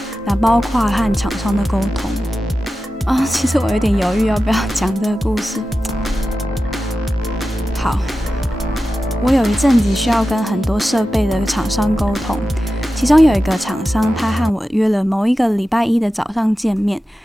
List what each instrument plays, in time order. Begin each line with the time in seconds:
Already playing: ambient pad A3 C4 E4 C5
0.13 cross-stick, closed hi-hat
0.30 kick, closed hi-hat
0.47 detuned saw bass G1, closed hi-hat
0.64 snare, closed hi-hat
0.72 closed hi-hat
0.81 closed hi-hat
0.89 closed hi-hat
0.97 closed hi-hat
1.14 kick, closed hi-hat
1.23 cross-stick
1.31 detuned saw bass A1, snare, closed hi-hat
1.40 cross-stick
1.48 closed hi-hat
1.65 detuned saw bass A1, ambient pad E5, kick, closed hi-hat
1.82 closed hi-hat
1.99 snare, closed hi-hat
2.08 closed hi-hat
2.16 detuned saw bass A1, closed hi-hat
2.25 closed hi-hat
2.33 closed hi-hat
2.50 kick, closed hi-hat
2.67 snare, closed hi-hat
2.84 cross-stick, closed hi-hat
3.01 kick, closed hi-hat
3.18 detuned saw bass E2, closed hi-hat
3.35 snare, closed hi-hat
3.43 closed hi-hat
3.52 closed hi-hat
3.60 closed hi-hat
3.69 detuned saw bass A1, closed hi-hat
3.86 detuned saw bass A1, kick, closed hi-hat
3.94 cross-stick
4.03 snare, closed hi-hat
4.11 cross-stick
4.20 detuned saw bass A1, closed hi-hat
4.36 detuned saw bass A1, ambient pad C5, kick, closed hi-hat
4.53 closed hi-hat
4.70 snare, closed hi-hat
4.79 closed hi-hat
4.87 closed hi-hat
4.96 closed hi-hat
5.04 closed hi-hat
5.21 kick, closed hi-hat
5.38 snare, closed hi-hat
5.55 cross-stick, closed hi-hat
5.72 kick, closed hi-hat
5.89 detuned saw bass G1, closed hi-hat
6.06 snare, closed hi-hat
6.14 closed hi-hat
6.23 closed hi-hat
6.31 closed hi-hat
6.40 closed hi-hat
6.48 detuned saw bass F#1
6.57 kick, closed hi-hat
6.65 cross-stick
6.74 detuned saw bass A1, snare, closed hi-hat
6.82 cross-stick
6.91 closed hi-hat
7.08 detuned saw bass A1, ambient pad D5, kick, closed hi-hat
7.25 closed hi-hat
7.42 snare, closed hi-hat
7.50 closed hi-hat
7.58 detuned saw bass A#1, closed hi-hat
7.67 closed hi-hat
7.75 closed hi-hat
7.92 kick, closed hi-hat
8.09 snare, closed hi-hat
8.26 cross-stick, closed hi-hat
8.43 detuned saw bass A1, kick, closed hi-hat
8.52 cross-stick
8.60 closed hi-hat
8.77 detuned saw bass A1, snare, closed hi-hat
8.86 closed hi-hat
8.94 closed hi-hat
9.03 closed hi-hat
9.11 closed hi-hat
9.28 kick, snare, closed hi-hat
9.45 snare, closed hi-hat
9.53 kick, snare, closed hi-hat
9.62 detuned saw bass A#1, closed hi-hat
9.70 snare
9.79 detuned saw bass A1, ambient pad C5, kick, closed hi-hat, crash
9.96 closed hi-hat
10.13 snare, closed hi-hat
10.21 closed hi-hat
10.30 closed hi-hat
10.38 closed hi-hat
10.47 closed hi-hat
10.63 kick, closed hi-hat
10.80 snare, closed hi-hat
10.97 cross-stick, closed hi-hat
11.14 kick, closed hi-hat
11.31 detuned saw bass G1, closed hi-hat
11.48 snare, closed hi-hat
11.57 closed hi-hat
11.65 closed hi-hat
11.74 closed hi-hat
11.82 closed hi-hat
11.99 kick, closed hi-hat
12.08 cross-stick
12.16 detuned saw bass A1, snare, closed hi-hat
12.25 cross-stick
12.33 closed hi-hat
12.50 detuned saw bass A1, ambient pad A4, kick, closed hi-hat
12.67 closed hi-hat
12.84 snare, closed hi-hat
12.92 closed hi-hat
13.01 detuned saw bass A1, closed hi-hat
13.09 closed hi-hat
13.18 closed hi-hat
13.35 kick, closed hi-hat
13.52 snare, closed hi-hat
13.69 cross-stick, closed hi-hat
13.86 kick, closed hi-hat
14.03 detuned saw bass E2, closed hi-hat
14.20 snare, closed hi-hat
14.28 closed hi-hat
14.36 closed hi-hat
14.45 closed hi-hat